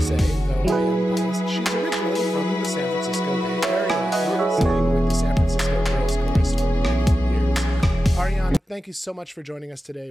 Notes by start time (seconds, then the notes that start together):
Already playing: D#2 D#3 C#4 D#4 F#4 G#4
0.19 F#1, kick, open hi-hat
0.64 F#3 E4 G#4 B4, closed hi-hat
0.69 G#4 B4
1.17 closed hi-hat
1.66 clap, closed hi-hat
1.93 clap
2.15 open hi-hat
2.64 F#4, closed hi-hat
3.14 closed hi-hat
3.63 C#5 E5, clap, closed hi-hat
3.90 E5 G#5, cross-stick
4.12 D#5 F#5, open hi-hat
4.39 C#5 E5
4.58 E1 E3 B3 C#4 G#4, kick, closed hi-hat
4.63 G4 C#5
4.69 G#4
5.10 closed hi-hat
5.37 E1, kick
5.59 clap, closed hi-hat
5.86 clap
6.09 closed hi-hat
6.35 E1, kick
6.58 closed hi-hat
6.85 B1, cross-stick
7.07 B1, kick, closed hi-hat
7.56 clap, closed hi-hat
7.83 E1, kick, cross-stick
8.06 kick, open hi-hat
8.51 C#3